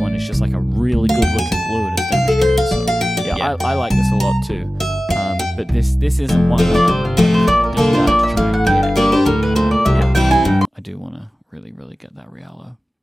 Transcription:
0.00 0.20 A1 medium
0.00 0.29 D5 loud
0.32 0.80 C2 medium
0.92 1.18 D2 medium
1.09 1.22 F5 loud
1.22 1.47 E2 medium
1.22 1.38 G5 loud
1.38 1.51 G#5 loud
1.52 1.99 F2 medium
1.52 1.95 A5 loud
1.97 2.11 G5 loud
2.11 2.59 C2 medium
2.11 2.28 F5 loud
2.28 2.41 A4 medium
2.41 2.57 C5 medium
2.57 2.71 F5 loud
2.71 3.18 A#1 medium
2.71 2.87 D5 medium
2.87 3.01 F5 loud
3.01 3.17 G5 loud
3.17 3.45 D5 loud
3.31 3.78 F2 medium
3.60 3.88 G5 loud
3.90 4.38 C2 medium
3.90 4.18 A5 medium
4.20 4.36 A#5 loud
4.49 4.97 G1 medium
4.80 5.08 E5 medium
5.09 5.56 F2 loud
5.09 5.38 F5 medium
5.39 5.49 G5 loud
5.69 6.16 C2 medium
6.28 6.76 F1 loud
6.28 6.86 F2 medium
6.58 6.74 F3 medium
6.58 6.74 A3 medium
6.58 6.75 C4 medium
6.58 6.73 F4 medium
6.74 6.88 C4 medium
6.74 6.87 F4 medium
6.74 6.88 D5 loud
6.88 7.13 G1 medium
6.88 7.45 C3 medium
6.88 7.04 C5 medium
7.05 7.18 F4 medium
7.17 7.43 A1 medium
7.17 7.46 F3 loud
7.17 7.46 A3 loud
7.17 7.47 C4 medium
7.17 7.47 F4 loud
7.17 7.34 A4 medium
7.34 7.47 C5 medium
7.47 7.71 A#1 medium
7.47 8.05 A#2 medium
7.47 7.63 D5 loud
7.64 7.77 A#4 medium
7.77 8.02 C2 medium
7.77 7.93 D3 medium
7.77 7.93 A#3 medium
7.77 7.93 D4 loud
7.77 7.92 F4 medium
7.77 7.93 A4 medium
7.93 8.07 D4 medium
7.93 8.06 F4 medium
7.93 8.07 C5 medium
8.07 8.32 A#1 medium
8.07 8.36 A#2 medium
8.07 8.23 D5 medium
8.23 8.36 E5 medium
8.36 8.62 A1 medium
8.36 8.65 A2 loud
8.36 8.53 F5 medium
8.53 8.66 F#5 medium
8.66 9.14 G1 medium
8.66 9.23 G2 medium
8.66 8.82 G5 loud
8.83 8.96 F5 medium
8.96 9.12 G3 medium
8.96 9.12 A#3 medium
8.96 9.12 D4 medium
8.96 9.11 G4 medium
8.96 9.12 D5 medium
9.12 9.26 D4 medium
9.12 9.25 G4 medium
9.12 9.25 C5 medium
9.25 9.73 D2 medium
9.25 9.55 A2 medium
9.25 9.42 A#4 medium
9.43 9.55 B4 loud
9.55 9.84 A#2 medium
9.55 9.71 C5 medium
9.71 9.85 D5 medium
9.85 10.33 C2 medium
9.85 10.42 C3 medium
9.85 10.01 E5 medium
10.02 10.14 F5 medium
10.15 10.31 E3 medium
10.15 10.31 G3 medium
10.15 10.32 C4 medium
10.15 10.30 E4 loud
10.15 10.30 G5 loud
10.31 10.45 C4 medium
10.31 10.44 E4 medium
10.31 10.44 G#5 loud
10.45 10.65 G2 medium
10.45 10.61 G5 medium
10.61 10.65 C6 loud

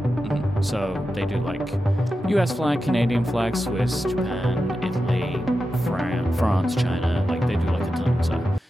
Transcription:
0.00 2.09 G1 medium
0.05 0.14 B2 medium
0.17 0.27 D4 medium
0.30 0.36 D3 medium
0.43 0.53 G2 medium
0.56 0.62 G2 medium
0.69 0.79 B2 medium
0.82 0.92 D4 medium
0.95 1.01 D3 medium
1.08 1.18 G2 medium
1.21 1.27 G2 medium
1.34 1.43 B2 medium
1.47 1.56 D4 medium
1.60 1.65 D3 medium
1.73 1.82 G2 medium
1.85 1.91 G2 loud
1.98 2.08 B2 medium
2.11 6.23 B1 medium
2.11 2.21 F#4 medium
2.24 2.30 F#3 medium
2.37 2.47 B2 medium
2.50 2.56 B2 loud
2.63 2.73 D3 medium
2.76 2.86 F#4 medium
2.89 2.95 F#3 loud
3.02 3.11 B2 medium
3.15 3.21 B2 loud
3.28 3.37 D3 medium
3.40 3.50 F#4 medium
3.53 3.59 F#3 medium
3.66 3.76 B2 medium
3.79 3.85 B2 loud
3.92 4.02 D3 medium
4.05 4.15 F#4 medium
4.18 4.24 F#3 loud
4.31 4.41 B2 medium
4.44 4.50 B2 medium
4.57 4.67 D3 medium
4.70 4.80 F#4 medium
4.83 4.89 F#3 medium
4.96 5.05 B2 medium
5.09 5.14 B2 medium
5.22 5.31 D3 medium
5.34 5.44 F#4 medium
5.47 5.57 B3 loud
5.60 5.70 B3 medium
5.73 5.86 B2 medium
5.86 5.96 E3 medium
5.99 6.09 D4 loud
6.12 6.18 B2 medium
6.25 6.35 E2 medium
6.25 8.58 E2 medium
6.38 6.44 E2 loud
6.51 6.61 G2 medium
6.64 6.74 B3 medium
6.77 6.83 B2 medium
6.90 6.99 E2 medium
7.03 7.08 E2 loud
7.15 7.25 G2 medium
7.28 7.38 B3 medium
7.41 7.47 B2 loud
7.54 7.64 E2 medium
7.67 7.73 E2 loud
7.80 7.90 G2 medium
7.93 8.03 B3 medium
8.06 8.12 B2 loud
8.19 8.29 E2 medium
8.32 8.38 E2 loud
8.45 8.55 G2 medium

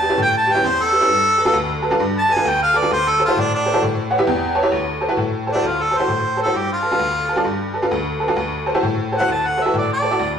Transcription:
0.00 0.06 G4 soft
0.00 0.06 B4 medium
0.00 0.19 A5 loud
0.09 0.18 C#4 medium
0.09 0.18 E4 medium
0.09 0.18 G4 medium
0.09 0.18 B4 medium
0.18 0.54 A2 medium
0.22 0.35 G5 loud
0.37 0.54 A5 medium
0.47 0.51 G4 soft
0.47 0.52 B4 soft
0.52 0.63 C#4 medium
0.52 0.63 E4 medium
0.52 0.64 G4 medium
0.52 0.64 B4 medium
0.52 0.69 G5 loud
0.64 1.00 E2 medium
0.64 0.84 C5 loud
0.83 1.69 A4 loud
0.92 0.96 G4 soft
0.92 0.97 B4 medium
1.01 1.09 C#4 medium
1.01 1.09 E4 medium
1.01 1.09 G4 medium
1.01 1.09 B4 medium
1.09 1.45 G2 medium
1.38 1.42 A4 soft
1.38 1.42 B4 medium
1.45 1.54 D4 medium
1.45 1.54 F4 medium
1.45 1.54 A4 medium
1.45 1.54 B4 medium
1.54 1.90 D2 medium
1.82 1.87 A4 medium
1.82 1.87 B4 medium
1.91 1.99 D4 medium
1.91 1.99 F4 medium
1.91 2.00 A4 medium
1.91 2.00 B4 loud
2.00 2.36 G2 medium
2.19 2.34 A5 loud
2.29 2.33 A4 soft
2.29 2.33 B4 soft
2.29 2.50 G#5 medium
2.36 2.45 D4 medium
2.36 2.45 F4 medium
2.36 2.45 A4 medium
2.36 2.45 B4 medium
2.45 2.81 D2 medium
2.45 2.62 G5 loud
2.63 2.79 F5 loud
2.74 2.78 A4 medium
2.74 2.79 B4 medium
2.74 2.91 D5 loud
2.82 2.91 D4 medium
2.82 2.91 F4 medium
2.82 2.91 A4 medium
2.82 2.91 B4 medium
2.91 3.27 D2 medium
2.91 3.10 C5 loud
3.09 3.22 A4 medium
3.19 3.24 A4 soft
3.19 3.24 C5 medium
3.25 3.36 E4 medium
3.25 3.41 F4 loud
3.25 3.36 F#4 medium
3.25 3.36 A4 medium
3.25 3.37 C5 medium
3.37 3.73 A2 medium
3.37 3.53 D4 loud
3.55 3.83 D4 loud
3.66 3.70 A4 soft
3.66 3.70 C5 medium
3.73 3.82 E4 medium
3.73 3.82 F#4 medium
3.73 3.82 A4 medium
3.73 3.82 C5 medium
3.82 4.18 A2 medium
4.10 4.15 B4 soft
4.10 4.15 C#5 soft
4.10 4.26 F#5 medium
4.18 4.27 E4 medium
4.18 4.27 G4 medium
4.18 4.27 B4 medium
4.18 4.27 E5 medium
4.27 4.63 E2 loud
4.27 4.54 G5 medium
4.55 4.60 B4 medium
4.55 4.60 C#5 medium
4.55 4.71 A5 medium
4.63 4.72 E4 medium
4.63 4.72 G4 medium
4.63 4.72 B4 medium
4.63 4.72 C#5 medium
4.72 5.08 D2 medium
5.01 5.05 A4 soft
5.01 5.06 C5 soft
5.09 5.17 E4 medium
5.09 5.18 F#4 medium
5.09 5.18 A4 medium
5.09 5.18 B4 medium
5.17 5.54 A2 medium
5.47 5.51 A4 soft
5.47 5.51 C5 soft
5.52 5.68 D4 medium
5.52 5.63 E4 medium
5.52 5.63 F#4 medium
5.52 5.64 A4 medium
5.52 5.64 C5 medium
5.62 5.99 D2 medium
5.67 5.84 F4 medium
5.82 5.99 A4 medium
5.91 5.96 A4 soft
5.91 5.96 C5 soft
5.98 6.08 E4 medium
5.98 6.08 F#4 medium
5.98 6.09 A4 medium
5.98 6.40 C5 medium
5.98 6.09 C5 medium
6.08 6.45 A2 medium
6.37 6.42 A4 soft
6.37 6.42 C5 soft
6.42 6.54 E4 medium
6.42 6.54 F#4 medium
6.42 6.60 A4 medium
6.42 6.54 A4 medium
6.46 6.55 C5 medium
6.54 6.91 G2 medium
6.58 6.71 G4 medium
6.73 7.60 F4 medium
6.83 6.87 A4 soft
6.83 6.88 B4 soft
6.91 7.00 D4 medium
6.91 7.00 F4 medium
6.91 7.00 A4 medium
6.91 7.00 B4 medium
6.99 7.36 D2 medium
7.29 7.33 A4 soft
7.29 7.34 B4 soft
7.36 7.45 D4 medium
7.36 7.45 F4 medium
7.36 7.46 A4 medium
7.36 7.46 D5 medium
7.45 7.82 G2 medium
7.74 7.79 A4 soft
7.74 7.79 B4 medium
7.82 7.91 D4 medium
7.82 7.91 F4 medium
7.82 7.91 A4 medium
7.82 7.91 B4 medium
7.91 8.28 D2 medium
8.20 8.24 A4 medium
8.20 8.25 B4 medium
8.28 8.37 D4 medium
8.28 8.37 F4 medium
8.28 8.37 A4 medium
8.28 8.37 B4 medium
8.36 8.73 D2 medium
8.66 8.70 A4 soft
8.66 8.71 C5 medium
8.75 8.83 E4 medium
8.75 8.83 F#4 medium
8.75 8.83 A4 medium
8.75 8.83 C5 medium
8.83 9.19 A2 medium
9.12 9.16 A4 soft
9.12 9.16 C5 soft
9.17 9.28 E4 medium
9.17 9.28 F#4 medium
9.17 9.28 A4 medium
9.17 9.28 C5 medium
9.17 9.30 F#5 medium
9.28 9.65 D2 medium
9.28 9.48 A5 medium
9.47 9.64 F#5 medium
9.57 9.61 A4 soft
9.57 9.62 C5 soft
9.63 9.74 E4 medium
9.63 9.74 F#4 medium
9.63 9.74 A4 medium
9.63 9.74 B4 medium
9.63 9.75 E5 medium
9.74 10.10 A2 medium
9.78 9.91 D5 medium
9.93 10.35 D5 medium
10.02 10.07 A4 soft
10.02 10.07 C5 soft
10.11 10.19 E4 medium
10.11 10.19 F#4 medium
10.11 10.20 A4 medium
10.11 10.20 D5 medium
10.19 10.38 D2 medium

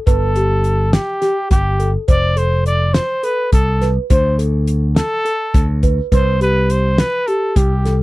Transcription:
0.07 0.96 G1 medium
0.07 0.95 A4 medium
0.07 0.29 B4 medium
0.07 kick loud
0.07 closed hi-hat medium
0.36 0.81 G4 medium
0.36 closed hi-hat medium
0.64 closed hi-hat medium
0.93 1.50 G4 medium
0.93 snare loud
0.93 closed hi-hat medium
1.22 1.67 G4 medium
1.22 snare soft
1.22 closed hi-hat medium
1.51 1.96 G1 medium
1.51 1.91 G4 medium
1.51 kick medium
1.51 snare soft
1.51 closed hi-hat medium
1.80 2.02 A4 medium
1.80 closed hi-hat soft
2.08 2.97 F1 medium
2.08 2.31 C5 medium
2.08 2.39 D5 medium
2.08 kick loud
2.08 closed hi-hat medium
2.36 2.81 A4 medium
2.36 2.66 C5 medium
2.36 closed hi-hat medium
2.66 2.95 D5 medium
2.66 closed hi-hat medium
2.94 3.26 C5 medium
2.94 snare medium
2.94 closed hi-hat medium
3.23 3.68 A4 medium
3.23 3.53 B4 medium
3.23 closed hi-hat medium
3.52 3.97 C2 medium
3.52 3.93 A4 medium
3.52 kick medium
3.52 closed hi-hat medium
3.81 4.04 B4 medium
3.81 snare soft
3.81 closed hi-hat medium
4.10 4.99 D2 medium
4.10 4.33 C5 medium
4.10 4.37 C5 medium
4.10 kick loud
4.10 closed hi-hat medium
4.38 4.83 A4 medium
4.38 closed hi-hat medium
4.67 closed hi-hat medium
4.96 5.79 A4 loud
4.96 snare loud
4.96 closed hi-hat medium
5.25 5.70 A4 medium
5.25 closed hi-hat medium
5.54 5.99 D2 medium
5.54 kick loud
5.54 closed hi-hat medium
5.83 6.05 B4 medium
5.83 kick medium
5.83 closed hi-hat medium
6.12 7.01 C2 medium
6.12 6.34 B4 medium
6.12 6.39 C5 medium
6.12 kick medium
6.12 closed hi-hat medium
6.41 6.85 G4 medium
6.41 6.73 B4 medium
6.41 closed hi-hat medium
6.70 7.01 C5 medium
6.70 closed hi-hat medium
6.98 7.29 B4 medium
6.98 snare loud
6.98 closed hi-hat medium
7.27 7.72 G4 medium
7.27 7.58 A4 medium
7.27 closed hi-hat medium
7.56 8.01 C2 medium
7.56 7.99 G4 medium
7.56 kick loud
7.56 closed hi-hat medium
7.85 8.03 A4 medium
7.85 snare soft
7.85 closed hi-hat medium

